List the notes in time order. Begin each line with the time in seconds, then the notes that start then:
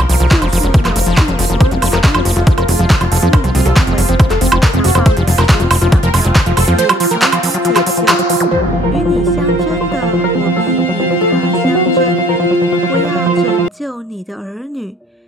Already playing: F3 A#4
0.09 C2 F3, open hi-hat
0.20 C2 F3, closed hi-hat
0.31 F#3, kick, clap, closed hi-hat
0.42 F1 F3, closed hi-hat, high woodblock
0.53 F1 F3, open hi-hat
0.63 F1 F#3, closed hi-hat
0.74 F3, kick, closed hi-hat
0.85 F1 F3, clap, closed hi-hat, high woodblock
0.96 F1 A3, open hi-hat
1.07 F1 F3, closed hi-hat
1.17 F4, kick, clap, closed hi-hat, high woodblock
1.28 F1 F#3, closed hi-hat
1.39 F1 F3, open hi-hat
1.50 F1 F3, closed hi-hat
1.61 F3 F4 C5, kick, closed hi-hat
1.71 F1 F#3 F4, closed hi-hat
1.82 F1 F3 F4, open hi-hat, high woodblock
1.93 F1 F3 A#4, clap, closed hi-hat
2.04 F#3 F4, kick, clap, closed hi-hat
2.14 F1 F3 F4, closed hi-hat, high woodblock
2.25 F1 F3, open hi-hat
2.36 F1 F#3 F4, closed hi-hat
2.47 F3 F4, kick, closed hi-hat
2.58 F1 F3 A#4, closed hi-hat, high woodblock
2.68 F1 F#3 F4, open hi-hat
2.79 F1 F3 F4, closed hi-hat
2.90 F3 C5, kick, clap, closed hi-hat
3.01 F1 F#3 F4, closed hi-hat, high woodblock
3.12 F1 F3 A4, open hi-hat
3.22 F2 F3 F4, closed hi-hat
3.33 F#3 A#4, kick, closed hi-hat, high woodblock
3.44 C2 F3 C4, closed hi-hat
3.55 C2 F3 C4, open hi-hat
3.66 C2 F#3 A4, closed hi-hat
3.76 F3 C4, kick, clap, closed hi-hat, high woodblock
3.87 F1 F3 C4, closed hi-hat
3.98 F1 F#3, open hi-hat
4.09 F1 F3 C4, closed hi-hat
4.20 F3 C4, kick, closed hi-hat, high woodblock
4.30 F1 F#3 A4, clap, closed hi-hat
4.41 F1 F3 C4, open hi-hat
4.52 F1 F3 C4, closed hi-hat, high woodblock
4.63 F#3 A#4, kick, clap, closed hi-hat
4.73 F1 F3 C4, closed hi-hat
4.84 F1 F3 F#4, open hi-hat
4.95 F1 F#3 C4, closed hi-hat, high woodblock
5.06 F3 C4 C5, kick, closed hi-hat
5.17 F1 F3 F4, closed hi-hat
5.27 F1 F#3 F4, open hi-hat
5.38 F1 F3 A#4, clap, closed hi-hat, high woodblock
5.49 F3 F4, kick, clap, closed hi-hat
5.60 F1 F#3 F4, closed hi-hat
5.71 F1 F3, open hi-hat, high woodblock
5.81 F1 F3 F4, closed hi-hat
5.92 F#3 F4, kick, closed hi-hat
6.03 F1 F3 A#4, closed hi-hat
6.14 F1 F3 F4, open hi-hat, high woodblock
6.25 F1 F#3 F4, closed hi-hat
6.35 F3 C5, kick, clap, closed hi-hat
6.46 F1 F3 F4, closed hi-hat
6.57 F1 F#3 A4, open hi-hat, high woodblock
6.68 F2 F3 F4, closed hi-hat
6.79 F3 C5, closed hi-hat
6.89 F#3 F4, closed hi-hat, high woodblock
7.00 F3 F4, open hi-hat
7.11 F3 A#4, closed hi-hat
7.22 F#3 F4, clap, closed hi-hat
7.32 F3 F4, closed hi-hat, high woodblock
7.43 F3, open hi-hat
7.54 F#3 F4, closed hi-hat
7.65 F3 F4, closed hi-hat
7.76 F3 F4, clap, closed hi-hat, high woodblock
7.86 F#3 F4, open hi-hat
7.97 F3 F4, closed hi-hat
8.08 F3 F4, clap, closed hi-hat, high woodblock
8.19 F#3 F4, closed hi-hat
8.30 F3 F4, open hi-hat
8.40 F3 F4, closed hi-hat, zap
8.51 F3 C4 F4 C5, impact
8.59 F#3 F4
8.73 F3 F4
8.84 F3 A#4
8.94 F#3 F4
9.05 F3 F4
9.16 F3
9.27 F#3 F4 C5
9.38 F3 F4
9.48 F3 A#4
9.59 F#3 F4
9.69 F3 F4 F5
9.81 F3 C5
9.91 F#3 F4
10.02 F3 A4
10.13 F3 F4
10.24 F#3 A#4
10.35 F3 C4
10.45 F3 C4
10.56 F#3 A4
10.67 F3 C4
10.78 F3 C4
10.89 F#3
10.99 F3 C4
11.10 F3 C4
11.21 F#3 A4
11.32 F3 C4
11.43 F3 C4
11.53 F#3 A#4
11.64 F3 C4
11.75 F3 F#4
11.86 F#3 C4
11.96 F3 C5
12.07 F3 F4
12.18 F#3 F4
12.29 F3 A#4
12.40 F3 F4
12.50 F#3 F4
12.61 F3
12.72 F3 F4
12.83 F#3 F4
12.94 F3 A#4
13.04 F3 F4
13.15 F#3 F4
13.26 F3 C5
13.37 F3 F4
13.48 F#3 A4
13.58 F3 F4